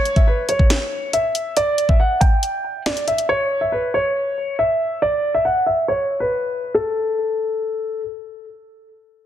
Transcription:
0.00 0.14 C#5 loud
0.05 closed hi-hat medium
0.16 0.25 E5 medium
0.16 kick loud
0.16 closed hi-hat soft
0.27 0.45 B4 medium
0.49 1.10 C#5 medium
0.49 closed hi-hat medium
0.59 kick medium
0.70 snare loud
0.70 closed hi-hat medium
1.13 1.54 E5 medium
1.13 closed hi-hat medium
1.35 closed hi-hat medium
1.57 1.87 D5 loud
1.57 closed hi-hat medium
1.78 closed hi-hat medium
1.89 1.98 E5 medium
1.89 kick loud
2.00 2.18 F#5 medium
2.21 2.82 G5 medium
2.21 kick loud
2.21 closed hi-hat medium
2.43 closed hi-hat medium
2.86 3.04 D5 medium
2.86 snare loud
2.86 closed hi-hat medium
2.97 closed hi-hat medium
3.08 3.26 E5 medium
3.08 closed hi-hat medium
3.18 closed hi-hat medium
3.29 3.59 C#5 loud
3.61 3.70 E5 medium
3.72 3.90 B4 medium
3.94 4.55 C#5 medium
4.59 4.99 E5 medium
5.02 5.32 D5 loud
5.34 5.43 E5 medium
5.45 5.63 F#5 medium
5.66 5.85 E5 medium
5.88 6.19 C#5 medium
6.20 6.71 B4 medium
6.74 8.00 A4 medium

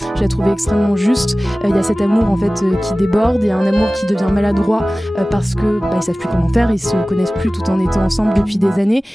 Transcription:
0.00 0.20 G#3 medium
0.00 0.20 B3 medium
0.00 0.21 D4 medium
0.00 0.40 E4 medium
0.15 0.46 B1 medium
0.39 0.52 G#3 medium
0.39 0.53 B3 medium
0.39 0.64 E4 medium
0.39 0.53 E4 medium
0.66 0.97 E2 medium
0.66 0.85 G#3 medium
0.66 0.85 B3 medium
0.66 0.86 E4 medium
0.66 0.90 G#4 medium
0.92 1.46 G#4 medium
1.04 1.24 G#3 medium
1.04 1.24 B3 medium
1.04 1.25 E4 medium
1.17 1.48 B1 loud
1.43 1.56 G#3 medium
1.43 1.57 B3 medium
1.43 1.57 E4 medium
1.43 1.70 F4 medium
1.68 2.00 E2 medium
1.68 1.89 G#3 medium
1.68 1.89 B3 medium
1.68 1.95 E4 loud
1.68 1.90 E4 medium
1.95 2.16 F4 medium
2.08 2.27 G#3 medium
2.08 2.28 B3 medium
2.08 2.28 E4 medium
2.16 2.48 E4 medium
2.16 2.21 F4 medium
2.21 2.52 A#1 loud
2.46 2.59 G#3 medium
2.46 2.60 B3 medium
2.46 2.60 E4 medium
2.46 2.72 F4 medium
2.71 3.04 A1 medium
2.71 2.92 A3 medium
2.71 2.92 C4 medium
2.71 2.93 E4 medium
2.71 2.84 A4 loud
2.82 2.97 G#4 medium
2.96 3.24 A4 medium
3.10 3.30 A3 medium
3.10 3.31 C4 medium
3.10 3.31 E4 medium
3.22 3.55 E2 medium
3.22 3.59 B4 loud
3.50 3.63 A3 medium
3.50 3.63 C4 medium
3.50 3.64 D4 medium
3.59 3.71 C5 loud
3.72 4.07 D2 medium
3.72 3.95 A3 medium
3.72 3.95 D4 medium
3.72 4.10 C5 loud
3.76 3.96 F4 medium
4.13 4.33 A3 medium
4.13 4.34 D4 medium
4.13 4.34 F4 medium
4.13 4.26 B4 medium
4.25 4.59 D2 loud
4.25 4.49 A4 loud
4.50 4.65 A3 medium
4.50 4.66 D4 medium
4.50 4.75 E4 medium
4.50 4.66 F4 medium
4.78 5.11 E2 medium
4.78 4.98 G#3 medium
4.78 4.98 B3 medium
4.78 4.99 E4 medium
4.78 4.96 G#4 loud
4.97 5.04 A4 medium
5.02 5.39 G#4 medium
5.16 5.36 G#3 medium
5.16 5.36 B3 medium
5.16 5.37 E4 medium
5.31 5.61 B1 loud
5.55 5.68 G#3 medium
5.55 5.69 B3 medium
5.55 5.69 E4 medium
5.55 5.79 F4 medium
5.80 6.13 E2 medium
5.80 6.00 G#3 medium
5.80 6.01 B3 medium
5.80 6.05 E4 medium
5.80 6.01 E4 medium
6.06 6.31 F4 medium
6.19 6.39 G#3 medium
6.19 6.39 B3 medium
6.19 6.40 E4 medium
6.32 6.63 B1 loud
6.32 6.57 E4 medium
6.58 6.71 G#3 medium
6.58 6.72 B3 soft
6.58 6.72 E4 medium
6.84 7.15 A1 medium
6.84 7.03 A3 medium
6.84 7.04 C4 medium
6.84 7.04 E4 medium
6.84 7.08 G#4 loud
7.09 7.34 G#4 loud
7.21 7.41 A3 medium
7.21 7.42 C4 medium
7.21 7.42 E4 medium
7.33 7.66 E2 loud
7.33 7.49 A4 loud
7.47 7.58 F4 medium
7.58 7.73 A3 medium
7.58 7.73 C4 medium
7.58 8.58 E4 medium
7.58 7.74 E4 medium
7.85 8.16 E1 medium
7.85 8.05 G#3 medium
7.85 8.06 B3 medium
7.85 8.06 E4 medium
8.24 8.44 G#3 medium
8.24 8.44 B3 medium
8.24 8.44 E4 medium
8.37 8.68 G#2 loud
8.61 8.75 G#3 medium
8.61 8.76 B3 medium
8.61 8.76 E4 medium

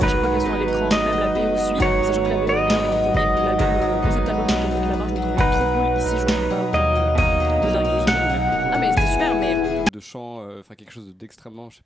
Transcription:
0.00 0.42 B1 loud
0.00 0.45 G#2 medium
0.00 0.46 D#3 medium
0.00 0.23 F#3 medium
0.00 0.46 F#3 medium
0.00 5.35 G#3 medium
0.00 0.45 B3 medium
0.00 0.46 B3 medium
0.00 0.67 D#4 medium
0.00 5.35 D#4 medium
0.00 0.44 D#4 medium
0.00 5.35 F#4 medium
0.00 5.35 B4 medium
0.00 0.94 B4 medium
0.00 kick loud
0.00 ride medium
0.23 1.12 F#3 medium
0.45 1.31 G#1 loud
0.45 0.90 B3 medium
0.45 1.83 B3 soft
0.45 1.85 D#4 soft
0.50 1.81 F#3 soft
0.68 2.47 D#4 medium
0.90 1.35 B3 medium
0.90 1.82 D#5 loud
0.90 snare loud
0.90 ride medium
0.90 tambourine medium
1.12 1.57 F#3 medium
1.35 1.78 F#1 medium
1.35 2.24 B3 medium
1.58 1.79 F#3 medium
1.78 3.10 G#1 loud
1.78 3.57 G#2 medium
1.78 3.59 D#3 medium
1.78 2.02 F#3 medium
1.78 2.89 F#4 medium
1.78 kick loud
1.78 ride medium
1.82 3.60 F#3 medium
1.82 3.60 B3 medium
1.82 3.61 D#4 loud
1.82 2.44 C#5 loud
2.02 2.92 F#3 medium
2.25 2.69 B3 medium
2.47 4.26 D#4 medium
2.47 3.16 D#5 loud
2.70 3.14 B3 medium
2.70 snare loud
2.70 ride medium
2.70 tambourine medium
2.92 3.36 F#3 medium
3.14 3.57 G#1 loud
3.14 4.04 B3 medium
3.14 4.91 D#5 medium
3.14 kick medium
3.37 3.58 F#3 medium
3.58 4.45 G#1 loud
3.58 4.03 G#2 medium
3.58 4.04 D#3 medium
3.58 3.81 F#3 medium
3.58 4.04 F#3 medium
3.58 4.04 B3 medium
3.58 4.01 D#4 medium
3.58 kick loud
3.58 ride medium
3.81 4.71 F#3 medium
4.02 4.48 B3 medium
4.02 7.20 B3 medium
4.02 5.40 D#4 medium
4.02 kick medium
4.07 5.38 F#3 soft
4.26 6.05 D#4 medium
4.48 4.91 B1 loud
4.48 4.93 B3 medium
4.48 snare loud
4.48 ride medium
4.48 tambourine medium
4.71 5.15 F#3 medium
4.93 5.36 A#1 loud
4.93 6.72 B3 medium
5.16 5.38 F#3 medium
5.37 6.02 B1 loud
5.37 6.25 B2 medium
5.37 8.93 B2 medium
5.37 5.59 F#3 medium
5.37 6.27 F#3 medium
5.37 8.93 F#3 medium
5.37 8.93 D#4 medium
5.37 6.29 D#4 medium
5.37 6.70 B4 medium
5.37 kick loud
5.37 ride medium
5.61 6.49 F#3 medium
6.05 6.48 B1 loud
6.05 7.83 D#4 medium
6.27 7.14 B2 medium
6.27 7.17 F#3 medium
6.27 snare loud
6.27 ride medium
6.27 tambourine medium
6.31 7.19 D#4 medium
6.50 6.94 F#3 medium
6.73 7.58 D#2 loud
6.73 7.61 A#3 medium
6.73 7.17 D#5 medium
6.95 7.16 F#3 medium
7.15 8.95 B2 medium
7.15 7.39 F#3 medium
7.15 8.97 F#3 medium
7.15 8.10 D#5 loud
7.15 kick medium
7.15 ride medium
7.20 8.98 A#3 medium
7.20 8.99 D#4 medium
7.40 8.28 F#3 medium
7.62 8.48 B1 medium
7.62 8.06 A#3 medium
7.85 9.05 D#4 medium
8.07 8.51 A#3 medium
8.07 8.97 F#5 loud
8.07 snare loud
8.07 ride medium
8.07 tambourine medium
8.29 8.73 F#3 medium
8.52 8.94 D#1 medium
8.52 9.06 A#3 medium
8.74 8.96 F#3 medium
8.96 9.89 E1 loud
8.96 9.89 E3 medium
8.96 9.89 E3 loud
8.96 9.89 E4 medium
8.96 9.89 G#4 medium
8.96 9.89 B4 medium
8.96 9.86 G#5 loud
8.96 kick loud
8.96 ride medium
9.19 9.89 B3 medium
9.42 9.85 E4 medium
9.64 9.89 G#4 medium

